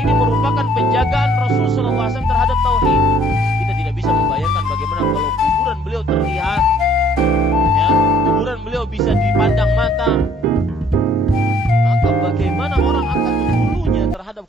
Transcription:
0.03 A1 E3 A3 D4 G4 B4
0.08 A5
0.30 B5
0.67 A5
0.77 F#3 B3 E4 A4 C5
1.00 E2 F#5
1.11 A1
1.49 D3 G3 C4 F#4 A4
1.86 F#3 B3 E4 A4 C5 G5
2.21 E1 A5
2.48 B5
2.82 D3 G3 C4 F#4 A4 A5
2.92 G1
3.20 G5
3.30 A1
4.03 E3 A3 D4 G4 B4 A5
4.27 muted upright bass stroke
4.38 G1
4.43 D6
4.64 C6
4.99 E3 A3 D4 G4 C5 B5
5.14 B5
5.38 A5
5.48 D2
6.08 E3 A3 D4 G4 C5
6.22 G5
6.44 D2
6.57 C2 A5
6.79 F5
7.16 E3 A3 D4 G4 C5 G5
7.52 A5
7.66 G1
7.89 E3 A3 D4 G4 C5
8.25 E3 A3 D4 G4 A4
8.74 C2
8.98 D3 G3 C4 F4 A#4
9.10 G#1 F5
9.35 D3 G3 C4 F4 G4
9.47 A#1 D#5
9.84 C2
10.06 D3 G3 C4 F4 A#4
10.20 D2
10.43 C3 F3 A#3 D#4 G#4
10.56 F2
10.68 D#2
10.81 C2
10.92 G2 C3 F3 A#3 D#4 G#4
11.28 G#2
11.32 G5
11.65 A#2
11.69 F5
12.02 G2 D#3 D4 G4 G#4 C5
12.39 F2
12.43 G5
12.75 D2 D3 G3 C4 F4 A#4
12.81 A#5
13.02 G#5
13.11 C2 F3 A#3 D#4
13.15 G#4 C5
13.48 A#1
13.53 G5
13.61 G#1
13.72 F1
13.85 G#1 F3 A#3 D#4 G#4 C5

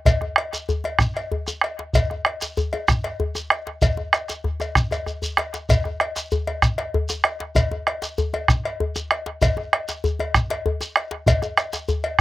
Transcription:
0.05 bombo low, cowbell, djembe slap, djembe bass, shekere
0.21 bombo rim, djembe tone
0.36 bombo rim, cowbell
0.53 bombo rim, djembe slap, shekere
0.69 djembe bass, shekere
0.84 cowbell, djembe tone
0.99 bombo rim, bombo low, shekere
1.17 cowbell
1.32 djembe bass
1.47 bombo rim, djembe slap, djembe tone, shekere
1.61 bombo rim, cowbell
1.79 djembe slap
1.93 bombo low, cowbell, djembe slap, djembe bass, shekere
2.10 bombo rim, djembe tone
2.25 bombo rim, cowbell
2.41 bombo rim, djembe slap, shekere
2.57 djembe bass, shekere
2.73 cowbell, djembe tone
2.88 bombo rim, bombo low, shekere
3.04 cowbell, djembe slap
3.20 djembe bass
3.35 bombo rim, djembe slap, djembe tone, shekere
3.50 bombo rim, cowbell
3.67 djembe slap
3.82 bombo low, cowbell, djembe slap, djembe bass, shekere
3.97 djembe tone
4.13 bombo rim, cowbell, shekere
4.28 bombo rim, djembe slap, shekere
4.44 djembe slap, djembe bass
4.60 bombo rim, cowbell, djembe tone, shekere
4.75 bombo rim, bombo low, djembe slap, shekere
4.91 cowbell, djembe bass, shekere
5.06 bombo rim, djembe bass, shekere
5.22 djembe bass, shekere
5.37 bombo rim, cowbell, djembe slap
5.53 bombo rim, djembe slap, shekere
5.69 bombo low, cowbell, djembe slap, djembe bass, shekere
5.84 bombo rim, djembe tone
6.00 bombo rim, cowbell
6.16 bombo rim, djembe slap, shekere
6.31 djembe bass, shekere
6.47 cowbell, djembe tone
6.62 bombo rim, bombo low, shekere
6.78 cowbell, djembe slap
6.94 djembe bass
7.09 bombo rim, djembe slap, djembe tone, shekere
7.24 bombo rim, cowbell
7.40 djembe slap
7.55 bombo low, cowbell, djembe slap, djembe bass, shekere
7.71 djembe tone
7.87 bombo rim, cowbell
8.02 bombo rim, djembe slap, shekere
8.18 djembe bass, shekere
8.34 cowbell, djembe tone
8.48 bombo rim, bombo low, shekere
8.65 cowbell
8.80 djembe bass
8.95 bombo rim, djembe slap, djembe tone, shekere
9.11 bombo rim, cowbell
9.26 djembe slap
9.42 bombo low, cowbell, djembe slap, djembe bass, shekere
9.57 bombo rim, djembe tone
9.73 bombo rim, cowbell
9.89 bombo rim, djembe slap, shekere
10.04 djembe bass, shekere
10.19 cowbell, djembe tone
10.34 bombo rim, bombo low, shekere
10.50 cowbell, djembe slap
10.66 djembe bass
10.81 bombo rim, djembe slap, djembe tone, shekere
10.96 bombo rim, cowbell
11.11 djembe slap
11.26 bombo low, cowbell, djembe slap, djembe bass, shekere
11.42 bombo rim, djembe tone, shekere
11.57 bombo rim, cowbell, shekere
11.73 bombo rim, djembe slap, shekere
11.88 djembe bass, shekere
12.04 cowbell

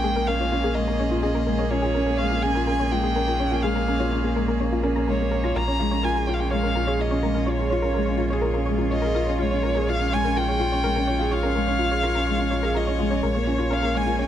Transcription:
Already playing: A#1 A#2 G#3 A#3 C#4 F4 G#4 G5
0.03 G#3 G#4
0.15 A#3 A#4
0.27 C#4 A#4 F5
0.40 F4 C#5
0.52 C#4 F4
0.64 A#3 G#4
0.74 G#3 A#4 D#5
0.88 A#3 A#4
0.99 C#4 C#5
1.11 F4
1.22 C#4 G#4 D#5
1.35 A#3 A#4
1.47 G#3 A#4
1.59 A#3 C#5
1.71 C#4 F4 C#5
1.82 F4 G#4
1.95 C#4 A#4
2.06 A#3 A#4
2.17 G#3 C#5 F5
2.31 A#3 F4
2.42 C#4 G#4 G#5
2.55 F4 A#4
2.66 C#4 A#4 G#5
2.80 A#3 C#5
2.91 G#3 F4 G5
3.04 A#3 G#4
3.16 C#4 A#4
3.28 F4 A#4
3.40 C#4 C#5
3.51 A#3 F4
3.63 G#3 G#4 F5
3.76 A#3 A#4
3.88 C#4 A#4
4.00 F4 C#5
4.12 C#4 F4
4.24 A#3 G#4
4.36 G#3 A#4
4.47 A#3 A#4
4.60 C#4 C#5
4.72 F4
4.83 C#4 A#4
4.96 A#3 A#5
5.07 G#3 A#4 C#5
5.20 A#3
5.31 C#4 A#4
5.44 F4 A#5
5.56 A#1 F4 A#4 A#5
5.68 C#4 C#5
5.80 G#3 F4
5.91 C#4 C#5
6.03 F4 A#4 G#5
6.15 G#4 A#4
6.27 F4 C#5 G5
6.33 C#5 F5
6.40 C#4 F4 G5
6.51 G#3 C#5 F5
6.63 C#4 A#4
6.75 F4 A#4
6.87 G#4 C#5
6.99 F4 D#5
7.11 C#4 C#5
7.23 G#3 A#4
7.35 C#4 A#4
7.46 F4 C#5
7.59 F4 G#4
7.70 F4 C#5
7.82 C#4 A#4
7.94 G#3 A#4
8.06 C#4 C#5
8.18 F4
8.30 G#4 C#5
8.42 F4 A#4
8.54 C#4 A#4
8.66 G#3 C#5
8.78 C#4 F4
8.91 F4 C#5 D#5
9.02 G#4 A#4
9.15 F4 A#4
9.26 C#4 C#5
9.39 G#3 F4 C#5
9.51 C#4 C#5
9.63 F4 A#4
9.75 G#4 A#4
9.87 F4 C#5 F5
10.00 C#4 F4
10.12 G#3 C#5 G#5
10.24 C#4 A#4
10.36 F4 A#4 G5
10.48 G#4 C#5
10.60 F4
10.72 C#4 C#5
10.84 G#3 A#4
10.96 C#4 A#4
11.07 F4 C#5
11.19 F4 G#4
11.31 F4 C#5 F5
11.43 C#4 A#4
11.55 G#3 A#4
11.67 C#4 C#5
11.79 F4
11.91 G#4 C#5
12.03 F4 A#4
12.15 C#4 A#4
12.27 G#3 C#5
12.38 C#4 F4
12.51 F4 C#5
12.63 G#4 A#4
12.75 F4 A#4 D#5
12.87 C#4 C#5
12.99 G#3 F4
13.11 C#4 C#5
13.23 A#1 A#2 G#3 A#4 C#5
13.35 A#3 C#5
13.41 G#4
13.47 C#4 F4
13.58 F4 C#5
13.70 C#4 A#4 F5
13.82 A#3 A#4
13.95 G#3 C#5 G#5
14.07 A#3 F4
14.19 C#4 C#5 G#5

